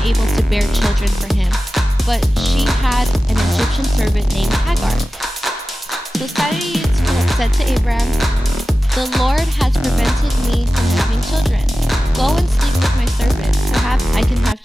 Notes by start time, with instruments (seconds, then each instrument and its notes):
Already playing: detuned saw bass G1
0.05 closed hi-hat, cabasa
0.15 open hi-hat, ride, tambourine
0.28 closed hi-hat, cabasa
0.38 detuned saw bass D#1, kick, closed hi-hat, tambourine, cabasa
0.52 cabasa
0.61 open hi-hat, ride, tambourine
0.75 closed hi-hat, cabasa
0.84 detuned saw bass D#1, kick, snare, clap, closed hi-hat, tambourine, cabasa
0.98 closed hi-hat, cabasa
1.07 open hi-hat, ride, tambourine
1.21 closed hi-hat, cabasa
1.30 kick, closed hi-hat, tambourine, cabasa
1.44 snare, closed hi-hat, cabasa
1.53 clap, open hi-hat, ride, tambourine
1.67 closed hi-hat, cabasa
1.76 kick, snare, clap, closed hi-hat, tambourine, cabasa
1.90 closed hi-hat, cabasa
1.99 kick, snare, open hi-hat, ride, tambourine
2.13 closed hi-hat, cabasa
2.23 kick, closed hi-hat, tambourine, cabasa
2.36 detuned saw bass F1, closed hi-hat, cabasa
2.46 open hi-hat, ride, tambourine
2.59 closed hi-hat, cabasa
2.68 detuned saw bass D#1, kick, snare, clap, open hi-hat, tambourine, cabasa
2.83 cabasa
2.92 open hi-hat, ride, tambourine
3.05 detuned saw bass F1, snare, closed hi-hat, cabasa
3.15 detuned saw bass F1, kick, closed hi-hat, tambourine, cabasa
3.28 detuned saw bass F2, closed hi-hat, cabasa
3.38 snare, clap, open hi-hat, ride
3.52 closed hi-hat, cabasa
3.61 detuned saw bass G1, kick, snare, clap, closed hi-hat, tambourine, cabasa
3.75 closed hi-hat, cabasa
3.84 open hi-hat, ride, tambourine
3.98 closed hi-hat, cabasa
4.07 detuned saw bass D#1, kick, closed hi-hat, tambourine, cabasa
4.21 cabasa
4.30 open hi-hat, ride, tambourine
4.44 closed hi-hat, cabasa
4.53 detuned saw bass D#1, kick, snare, clap, closed hi-hat, tambourine, cabasa
4.67 closed hi-hat, cabasa
4.76 open hi-hat, ride, tambourine
4.90 detuned saw bass D#1, closed hi-hat, cabasa
4.99 closed hi-hat, tambourine, cabasa
5.13 snare, closed hi-hat, cabasa
5.22 clap, open hi-hat, ride, tambourine
5.36 closed hi-hat, open hi-hat, cabasa
5.45 snare, clap, closed hi-hat, tambourine, cabasa
5.59 closed hi-hat, cabasa
5.69 snare, open hi-hat, ride, tambourine
5.82 closed hi-hat, cabasa
5.91 clap, closed hi-hat, tambourine, cabasa
6.05 closed hi-hat, cabasa
6.15 snare, open hi-hat, ride, tambourine
6.29 closed hi-hat, cabasa
6.37 snare, clap, open hi-hat, tambourine, cabasa
6.52 snare, closed hi-hat, cabasa
6.61 open hi-hat, ride, tambourine
6.75 snare, closed hi-hat, cabasa
6.84 detuned saw bass F1, kick, closed hi-hat, tambourine, cabasa
6.98 detuned saw bass F2, closed hi-hat, cabasa
7.07 snare, clap, open hi-hat, ride
7.21 closed hi-hat, cabasa
7.30 detuned saw bass G1, kick, snare, clap, closed hi-hat, tambourine, cabasa
7.44 closed hi-hat, cabasa
7.53 open hi-hat, ride, tambourine
7.67 closed hi-hat, cabasa
7.76 detuned saw bass D#1, kick, closed hi-hat, tambourine, cabasa
7.90 cabasa
8.00 open hi-hat, ride, tambourine
8.13 closed hi-hat, cabasa
8.22 detuned saw bass D#1, kick, snare, clap, closed hi-hat, tambourine, cabasa
8.36 closed hi-hat, cabasa
8.46 open hi-hat, ride, tambourine
8.59 closed hi-hat, cabasa
8.69 kick, closed hi-hat, tambourine, cabasa
8.82 snare, closed hi-hat, cabasa
8.91 clap, open hi-hat, ride, tambourine
9.05 closed hi-hat, cabasa
9.14 kick, snare, clap, closed hi-hat, tambourine, cabasa
9.28 closed hi-hat, cabasa
9.38 kick, snare, open hi-hat, ride, tambourine
9.52 closed hi-hat, cabasa
9.61 kick, closed hi-hat, tambourine, cabasa
9.75 detuned saw bass F1, closed hi-hat, cabasa
9.84 open hi-hat, ride, tambourine
9.98 closed hi-hat, cabasa
10.07 detuned saw bass D#1, kick, snare, clap, open hi-hat, tambourine, cabasa
10.21 cabasa
10.30 open hi-hat, ride, tambourine
10.44 detuned saw bass F1, snare, closed hi-hat, cabasa
10.53 detuned saw bass F1, kick, closed hi-hat, tambourine, cabasa
10.67 detuned saw bass F2, closed hi-hat, cabasa
10.76 snare, clap, open hi-hat, ride
10.90 closed hi-hat, cabasa
10.99 detuned saw bass G1, kick, snare, clap, closed hi-hat, tambourine, cabasa
11.13 closed hi-hat, cabasa
11.23 open hi-hat, ride, tambourine
11.36 closed hi-hat, cabasa
11.46 detuned saw bass D#1, kick, closed hi-hat, tambourine, cabasa
11.60 cabasa
11.69 open hi-hat, ride, tambourine
11.82 closed hi-hat, cabasa
11.91 detuned saw bass D#1, kick, snare, clap, closed hi-hat, tambourine, cabasa
12.06 closed hi-hat, cabasa
12.15 open hi-hat, ride, tambourine
12.29 detuned saw bass G#1, closed hi-hat, cabasa
12.38 detuned saw bass F1, kick, closed hi-hat, tambourine, cabasa
12.52 snare, closed hi-hat, cabasa
12.61 clap, open hi-hat, ride, tambourine
12.75 detuned saw bass F2, closed hi-hat, cabasa
12.84 kick, snare, clap, closed hi-hat, tambourine, cabasa
12.98 closed hi-hat, cabasa
13.07 kick, snare, open hi-hat, ride, tambourine
13.21 detuned saw bass G#1, closed hi-hat, cabasa
13.30 kick, closed hi-hat, tambourine, cabasa
13.44 detuned saw bass G#1, closed hi-hat, cabasa
13.53 detuned saw bass G1, open hi-hat, ride, tambourine
13.67 closed hi-hat, cabasa
13.76 kick, snare, clap, open hi-hat, tambourine, cabasa
13.90 detuned saw bass D#1, cabasa
14.00 open hi-hat, ride, tambourine
14.13 detuned saw bass F1, snare, closed hi-hat, cabasa
14.23 detuned saw bass F1, kick, closed hi-hat, tambourine, cabasa
14.36 detuned saw bass F2, closed hi-hat, cabasa
14.45 snare, clap, open hi-hat, ride